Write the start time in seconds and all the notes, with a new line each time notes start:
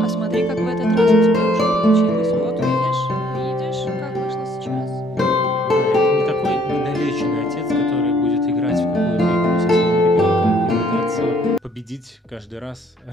Already playing: F3 A3 D4 F4 D5
0.34 A4
0.57 F3
0.83 A3
0.97 A#4
1.08 A3
1.34 C5
1.59 D5
1.83 A3
2.08 E3
2.33 D3
2.59 C3 C5
3.10 G3
3.35 G4
3.87 G3
4.15 G4
4.66 C3
5.17 G3 C5
5.44 G4
5.70 A4
5.94 G4
6.20 G3
6.45 G4
6.69 D3
6.95 F4
7.20 D4
7.46 D4
7.70 D4
8.69 F2
8.95 A3
9.18 F3 F4
9.44 A3 C4
9.69 A4
10.17 G2 G4
10.43 A2
10.68 A#2 D3 A#3 C4 F4
10.93 A#3
11.17 D3
11.44 A#3 C4